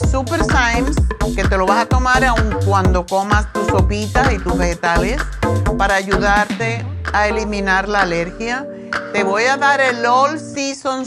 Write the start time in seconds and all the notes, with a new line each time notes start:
Already playing: G2
0.04 kick, closed hi-hat
0.27 open hi-hat
0.40 G1, cross-stick, closed hi-hat
0.50 A1, kick, clap, closed hi-hat
0.64 closed hi-hat
0.74 A1, open hi-hat
0.87 cross-stick, closed hi-hat
0.97 kick, closed hi-hat
1.11 cross-stick
1.21 G1, open hi-hat
1.34 closed hi-hat
1.44 kick, clap, closed hi-hat
1.68 A3 D#4 C5, cross-stick, open hi-hat
1.81 closed hi-hat
1.91 kick, closed hi-hat
2.14 G1, open hi-hat
2.28 closed hi-hat
2.38 kick, clap, closed hi-hat
2.51 G2, closed hi-hat
2.61 open hi-hat
2.75 closed hi-hat
2.85 G1, kick, closed hi-hat
3.08 open hi-hat
3.22 closed hi-hat
3.31 kick, clap, closed hi-hat
3.55 A3 F4 C5, open hi-hat
3.68 G2, closed hi-hat
3.79 kick, closed hi-hat
4.02 open hi-hat
4.15 G1, cross-stick, closed hi-hat
4.25 A1, kick, clap, closed hi-hat
4.39 closed hi-hat
4.49 A1, open hi-hat
4.62 cross-stick, closed hi-hat
4.72 closed hi-hat
4.85 cross-stick, closed hi-hat
4.96 G1, open hi-hat
5.09 closed hi-hat
5.19 clap, closed hi-hat
5.32 closed hi-hat
5.43 G2 A3 F4 C5, cross-stick, open hi-hat
5.56 closed hi-hat
5.66 G1, closed hi-hat
5.79 closed hi-hat
5.89 open hi-hat
6.03 closed hi-hat
6.13 G1, clap, closed hi-hat
6.26 snare, closed hi-hat
6.36 snare, open hi-hat
6.50 snare, closed hi-hat
6.60 A#3 G4 A4 D5, sub drop
7.06 clap
7.30 A3 G4 A#4
8.00 clap
8.47 A#4
8.94 clap
9.17 A3 G4 A#4
9.88 clap
10.35 G2 D4 F4